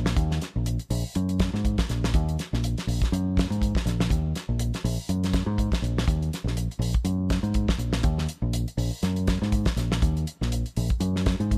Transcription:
0.00 0.13 A#1 medium
0.06 snare medium
0.17 0.38 D#2 loud
0.17 kick loud
0.17 closed hi-hat medium
0.31 snare soft
0.42 snare soft
0.42 closed hi-hat medium
0.56 0.77 A#1 medium
0.66 closed hi-hat medium
0.79 closed hi-hat soft
0.90 1.02 A#1 loud
0.90 open hi-hat medium
1.15 1.49 F#2 loud
1.15 closed hi-hat medium
1.29 closed hi-hat soft
1.39 kick medium
1.39 snare medium
1.39 closed hi-hat medium
1.54 1.75 G#2 loud
1.54 snare soft
1.65 kick medium
1.65 closed hi-hat medium
1.78 kick medium
1.78 snare medium
1.78 closed hi-hat soft
1.89 2.11 A#1 loud
1.89 snare soft
1.89 closed hi-hat medium
2.04 snare medium
2.14 2.36 D#2 loud
2.14 kick medium
2.14 closed hi-hat medium
2.29 closed hi-hat soft
2.39 snare soft
2.39 closed hi-hat medium
2.53 2.74 A#1 medium
2.53 snare soft
2.64 closed hi-hat medium
2.78 snare soft
2.78 closed hi-hat soft
2.87 2.99 A#1 loud
2.87 open hi-hat medium
3.02 kick medium
3.02 snare soft
3.02 closed hi-hat soft
3.12 3.46 F#2 loud
3.12 closed hi-hat medium
3.37 kick medium
3.37 snare medium
3.37 closed hi-hat medium
3.50 3.72 G#2 medium
3.50 closed hi-hat soft
3.62 kick medium
3.62 closed hi-hat medium
3.75 kick medium
3.75 snare medium
3.86 4.08 A#1 medium
3.86 snare soft
3.86 closed hi-hat medium
4.00 snare medium
4.10 4.32 D#2 loud
4.10 kick medium
4.10 closed hi-hat medium
4.35 snare soft
4.35 closed hi-hat medium
4.49 4.71 A#1 medium
4.59 closed hi-hat medium
4.74 snare soft
4.74 closed hi-hat soft
4.84 4.96 A#1 loud
4.84 open hi-hat medium
5.09 5.43 F#2 medium
5.09 closed hi-hat medium
5.24 snare soft
5.24 closed hi-hat soft
5.33 kick medium
5.33 snare medium
5.33 closed hi-hat medium
5.46 5.69 G#2 loud
5.58 kick medium
5.58 closed hi-hat medium
5.72 kick medium
5.72 snare medium
5.72 closed hi-hat soft
5.82 6.04 A#1 medium
5.82 closed hi-hat medium
5.98 snare medium
6.08 6.29 D#2 loud
6.08 kick medium
6.08 closed hi-hat medium
6.22 closed hi-hat soft
6.33 snare soft
6.33 closed hi-hat medium
6.44 6.67 A#1 medium
6.44 snare soft
6.57 closed hi-hat medium
6.71 closed hi-hat soft
6.79 6.92 A#1 loud
6.79 open hi-hat medium
6.94 kick medium
6.94 closed hi-hat soft
7.04 7.39 F#2 loud
7.04 closed hi-hat medium
7.30 kick medium
7.30 snare medium
7.30 closed hi-hat medium
7.43 7.65 G#2 loud
7.43 closed hi-hat soft
7.54 kick medium
7.54 closed hi-hat medium
7.68 kick medium
7.68 snare medium
7.78 8.01 A#1 medium
7.78 closed hi-hat medium
7.93 snare medium
8.03 8.26 D#2 loud
8.03 kick loud
8.03 closed hi-hat medium
8.18 snare soft
8.29 closed hi-hat medium
8.42 8.64 A#1 medium
8.53 closed hi-hat medium
8.68 closed hi-hat soft
8.77 8.90 A#1 loud
8.77 open hi-hat medium
9.03 9.37 F#2 loud
9.03 snare soft
9.03 closed hi-hat medium
9.16 closed hi-hat soft
9.27 kick medium
9.27 snare medium
9.27 closed hi-hat medium
9.42 9.64 G#2 loud
9.42 snare soft
9.52 kick medium
9.52 closed hi-hat medium
9.65 kick medium
9.65 snare medium
9.65 closed hi-hat soft
9.76 9.99 A#1 medium
9.76 snare soft
9.76 closed hi-hat medium
9.92 snare medium
10.02 10.24 D#2 loud
10.02 kick medium
10.02 closed hi-hat medium
10.17 closed hi-hat soft
10.27 closed hi-hat medium
10.41 10.63 A#1 medium
10.41 snare soft
10.52 closed hi-hat medium
10.66 closed hi-hat soft
10.76 10.89 A#1 loud
10.76 open hi-hat medium
10.90 kick medium
10.90 closed hi-hat soft
11.00 11.35 F#2 loud
11.00 closed hi-hat medium
11.16 snare soft
11.26 kick medium
11.26 snare medium
11.26 closed hi-hat soft
11.40 11.58 G#2 loud
11.40 closed hi-hat soft
11.51 kick medium
11.51 closed hi-hat medium

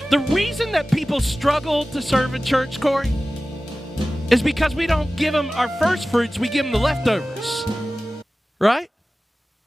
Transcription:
0.00 0.24 G1 medium
0.00 3.00 F3 medium
0.00 3.00 A3 medium
0.00 3.00 A#3 medium
0.00 3.00 D4 medium
0.00 1.16 D5 medium
0.27 1.16 A1 medium
0.27 snare loud
0.27 ride medium
0.58 ride medium
0.89 ride medium
1.19 2.09 A#1 medium
1.19 kick loud
1.19 ride medium
1.50 ride medium
1.81 ride medium
2.11 3.01 C2 medium
2.11 snare loud
2.11 ride medium
2.43 ride medium
2.74 snare soft
2.74 ride medium
3.04 3.94 D2 medium
3.04 6.70 F3 medium
3.04 6.70 A3 medium
3.04 6.70 A#3 medium
3.04 6.70 D4 medium
3.04 kick loud
3.04 ride medium
3.36 ride medium
3.68 snare soft
3.68 ride medium
3.96 4.86 D#2 medium
3.96 snare loud
3.96 ride medium
4.28 ride soft
4.58 kick medium
4.58 ride soft
4.89 5.79 F2 medium
4.89 kick loud
4.89 ride medium
5.20 5.50 D5 medium
5.20 ride soft
5.49 6.39 F5 medium
5.49 ride medium
5.82 6.71 G2 medium
5.82 snare loud
5.82 ride medium
6.13 ride medium
6.43 6.73 D5 medium
6.43 ride medium
6.72 7.64 C3 medium
6.72 7.05 E3 medium
6.72 7.05 B3 medium
6.72 7.05 D#4 medium
6.72 7.05 G#4 medium
6.72 7.03 F5 medium
6.72 kick loud
6.72 ride medium
7.04 8.23 D4 medium
7.04 8.23 D#4 medium
7.04 8.23 G4 medium
7.04 8.23 A#4 medium
7.04 7.34 C5 medium
7.04 ride medium
7.36 8.23 A#4 medium
7.36 ride medium
7.67 8.23 A2 medium
7.67 snare loud
7.67 ride medium
7.98 ride medium

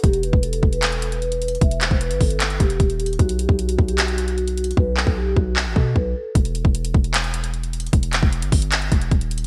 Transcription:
0.04 0.32 E1 loud
0.04 0.20 G4 loud
0.04 kick loud
0.04 closed hi-hat medium
0.13 closed hi-hat medium
0.23 0.40 B4 medium
0.23 closed hi-hat medium
0.33 0.62 E1 loud
0.33 kick loud
0.43 0.71 A4 medium
0.43 closed hi-hat medium
0.53 closed hi-hat medium
0.63 1.58 E1 loud
0.63 kick medium
0.72 0.81 B4 medium
0.72 closed hi-hat medium
0.82 1.10 A4 medium
0.82 clap loud
0.82 closed hi-hat medium
0.92 closed hi-hat soft
1.02 closed hi-hat medium
1.12 1.58 B4 medium
1.12 closed hi-hat medium
1.22 closed hi-hat medium
1.32 closed hi-hat medium
1.42 closed hi-hat medium
1.48 closed hi-hat medium
1.55 closed hi-hat soft
1.61 1.90 E1 loud
1.61 1.78 E5 medium
1.61 kick loud
1.61 closed hi-hat medium
1.71 closed hi-hat medium
1.81 1.98 C5 medium
1.81 clap medium
1.81 closed hi-hat medium
1.91 2.12 E1 loud
1.91 kick loud
2.01 2.17 B4 medium
2.01 closed hi-hat medium
2.11 2.20 G1 loud
2.11 closed hi-hat medium
2.20 2.59 G1 loud
2.20 2.57 A4 medium
2.20 kick medium
2.20 open hi-hat medium
2.30 closed hi-hat medium
2.40 clap loud
2.40 closed hi-hat medium
2.50 closed hi-hat soft
2.60 2.79 E1 loud
2.60 3.16 G4 medium
2.60 kick loud
2.60 closed hi-hat medium
2.70 closed hi-hat medium
2.80 3.18 D#1 loud
2.80 kick medium
2.80 closed hi-hat medium
2.90 closed hi-hat medium
3.00 closed hi-hat medium
3.06 closed hi-hat medium
3.13 closed hi-hat soft
3.19 3.48 B1 loud
3.19 3.36 F#4 loud
3.19 kick loud
3.19 closed hi-hat medium
3.29 closed hi-hat medium
3.39 3.56 G4 medium
3.39 closed hi-hat medium
3.49 3.77 B1 loud
3.49 kick loud
3.59 3.87 F#4 medium
3.59 closed hi-hat medium
3.69 closed hi-hat medium
3.79 4.73 B1 loud
3.79 kick medium
3.88 3.97 G4 medium
3.88 closed hi-hat medium
3.98 4.26 F#4 medium
3.98 clap loud
3.98 closed hi-hat medium
4.08 closed hi-hat soft
4.18 closed hi-hat medium
4.28 4.74 F#4 medium
4.28 closed hi-hat medium
4.38 closed hi-hat medium
4.48 closed hi-hat medium
4.57 closed hi-hat medium
4.64 closed hi-hat medium
4.71 closed hi-hat soft
4.77 5.06 B1 loud
4.77 4.94 B4 medium
4.77 kick loud
4.97 5.14 A4 medium
4.97 clap medium
5.07 5.35 B1 loud
5.07 kick loud
5.17 5.34 G4 loud
5.36 5.68 B1 loud
5.36 5.74 F#4 medium
5.36 kick medium
5.56 clap loud
5.66 5.75 A1 loud
5.76 5.95 B2 loud
5.76 5.93 A4 medium
5.76 kick loud
5.96 6.15 B1 loud
5.96 6.12 B4 medium
5.96 kick medium
6.16 6.32 A4 medium
6.35 6.64 E1 loud
6.35 kick loud
6.35 closed hi-hat medium
6.45 closed hi-hat medium
6.55 closed hi-hat medium
6.65 6.93 E1 loud
6.65 kick loud
6.75 closed hi-hat medium
6.85 closed hi-hat medium
6.94 7.89 E1 loud
6.94 kick medium
7.04 closed hi-hat medium
7.14 clap loud
7.14 closed hi-hat medium
7.24 closed hi-hat soft
7.34 closed hi-hat medium
7.44 closed hi-hat medium
7.54 closed hi-hat medium
7.63 closed hi-hat medium
7.73 closed hi-hat medium
7.80 closed hi-hat medium
7.86 closed hi-hat soft
7.93 8.21 E1 loud
7.93 kick loud
7.93 closed hi-hat medium
8.03 closed hi-hat medium
8.13 clap loud
8.13 closed hi-hat medium
8.23 8.44 E1 loud
8.23 kick loud
8.33 closed hi-hat medium
8.42 8.52 G1 loud
8.42 closed hi-hat medium
8.52 8.90 G1 loud
8.52 kick medium
8.52 open hi-hat medium
8.62 closed hi-hat medium
8.72 clap loud
8.72 closed hi-hat medium
8.82 closed hi-hat soft
8.92 9.11 E1 loud
8.92 kick loud
8.92 closed hi-hat medium
9.02 closed hi-hat medium
9.11 9.47 D#1 loud
9.11 kick medium
9.11 closed hi-hat medium
9.21 closed hi-hat medium
9.31 closed hi-hat medium
9.38 closed hi-hat medium

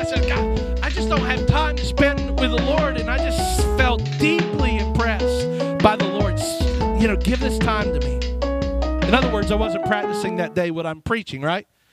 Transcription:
0.00 0.13 E4 medium
0.00 0.12 E5 medium
0.16 0.36 C#2 loud
0.16 0.33 B3 medium
0.16 0.32 B4 medium
0.16 kick loud
0.16 closed hi-hat medium
0.23 closed hi-hat medium
0.30 closed hi-hat medium
0.36 0.56 B1 loud
0.36 0.53 A3 medium
0.36 0.53 A4 loud
0.36 kick loud
0.36 closed hi-hat medium
0.56 1.34 B1 loud
0.56 0.73 B3 medium
0.56 0.72 B4 medium
0.56 kick loud
0.56 closed hi-hat medium
0.77 closed hi-hat soft
0.83 closed hi-hat medium
0.90 closed hi-hat medium
0.97 1.35 A3 medium
0.97 1.35 A4 medium
0.97 closed hi-hat medium
1.07 closed hi-hat soft
1.17 finger snap medium
1.17 snare loud
1.17 closed hi-hat medium
1.37 2.14 B1 loud
1.37 1.94 B3 medium
1.37 1.94 B4 medium
1.37 kick medium
1.37 closed hi-hat medium
1.57 closed hi-hat medium
1.77 closed hi-hat medium
1.97 2.36 C#4 medium
1.97 2.35 C#5 medium
1.97 closed hi-hat medium
2.18 2.95 B1 loud
2.18 kick loud
2.18 closed hi-hat medium
2.38 2.54 D#4 medium
2.38 2.54 D#5 medium
2.38 closed hi-hat medium
2.58 2.74 C#4 medium
2.58 2.74 C#5 medium
2.58 finger snap medium
2.58 snare medium
2.58 open hi-hat medium
2.78 3.16 D#4 medium
2.78 3.16 D#5 medium
2.78 finger snap medium
2.78 snare loud
2.78 closed hi-hat medium
2.98 3.37 B1 loud
2.98 kick medium
2.98 closed hi-hat medium
3.18 3.35 E4 medium
3.18 3.34 E5 medium
3.18 closed hi-hat medium
3.38 3.58 B1 loud
3.38 3.55 F#4 medium
3.38 3.55 F#5 medium
3.38 kick loud
3.38 closed hi-hat medium
3.58 3.78 C#2 loud
3.58 3.75 G#3 medium
3.58 3.75 G#4 loud
3.58 kick loud
3.58 closed hi-hat medium
3.79 4.00 C#2 loud
3.79 3.95 A3 medium
3.79 kick loud
3.79 closed hi-hat medium
3.99 4.27 C#3 loud
3.99 closed hi-hat soft
4.06 closed hi-hat medium
4.12 closed hi-hat medium
4.19 4.58 G#3 medium
4.19 4.57 G#4 medium
4.19 closed hi-hat medium
4.29 closed hi-hat soft
4.39 finger snap loud
4.39 snare loud
4.39 closed hi-hat medium
4.59 5.41 C#2 loud
4.59 5.16 A3 medium
4.59 5.16 A4 medium
4.59 kick medium
4.59 closed hi-hat medium
4.79 closed hi-hat medium
4.99 closed hi-hat loud
5.19 5.58 B3 medium
5.19 5.57 B4 loud
5.19 closed hi-hat medium
5.40 5.78 E3 loud
5.40 closed hi-hat medium
5.60 5.77 C#4 medium
5.60 5.76 C#5 medium
5.60 closed hi-hat medium
5.80 5.97 B3 medium
5.80 5.96 B4 medium
5.80 finger snap medium
5.80 snare medium
5.80 closed hi-hat medium
6.00 6.17 C#4 medium
6.00 6.16 C#5 loud
6.00 finger snap loud
6.00 snare loud
6.00 closed hi-hat medium
6.20 6.40 G#2 loud
6.20 6.37 D#4 medium
6.20 6.36 D#5 medium
6.20 kick medium
6.20 closed hi-hat medium
6.40 6.57 E4 medium
6.40 6.57 E5 medium
6.40 closed hi-hat medium
6.60 6.80 C#2 loud
6.60 6.77 B3 medium
6.60 6.77 B4 medium
6.60 kick loud
6.60 closed hi-hat medium
6.67 closed hi-hat medium
6.74 closed hi-hat soft
6.81 7.00 B1 loud
6.81 6.97 A3 medium
6.81 6.97 A4 loud
6.81 kick loud
6.81 closed hi-hat medium
7.00 7.78 B1 loud
7.00 7.17 B3 medium
7.00 7.17 B4 medium
7.00 kick loud
7.00 closed hi-hat medium
7.21 closed hi-hat soft
7.28 closed hi-hat medium
7.34 closed hi-hat medium
7.41 7.79 A3 medium
7.41 7.79 A4 medium
7.41 closed hi-hat medium
7.51 closed hi-hat soft
7.61 finger snap loud
7.61 snare loud
7.61 closed hi-hat medium
7.81 8.59 B1 loud
7.81 8.39 B3 medium
7.81 8.38 B4 medium
7.81 kick medium
7.81 closed hi-hat medium
8.01 closed hi-hat medium
8.22 closed hi-hat loud
8.42 8.80 C#4 medium
8.42 8.80 C#5 loud
8.42 closed hi-hat medium
8.62 9.39 B1 loud
8.62 kick loud
8.62 closed hi-hat medium
8.82 8.99 D#4 medium
8.82 8.98 D#5 medium
8.82 closed hi-hat medium
9.02 9.19 C#4 medium
9.02 9.18 C#5 medium
9.02 finger snap medium
9.02 snare loud
9.02 open hi-hat medium
9.22 9.61 D#4 medium
9.22 9.60 D#5 medium
9.22 finger snap medium
9.22 snare loud
9.22 closed hi-hat medium
9.42 9.62 B1 loud
9.42 kick medium
9.42 closed hi-hat medium
9.63 9.79 E4 medium
9.63 9.79 E5 medium
9.83 9.99 F#4 medium
9.83 9.99 F#5 medium
10.03 10.20 G#3 medium
10.03 10.19 G#4 loud
10.23 10.40 A3 medium
10.23 10.39 A4 medium

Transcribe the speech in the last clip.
I said, God, I just don't have time to spend with the Lord, and I just felt deeply impressed by the Lord. You know, give this time to me. In other words, I wasn't practicing that day what I'm preaching, right?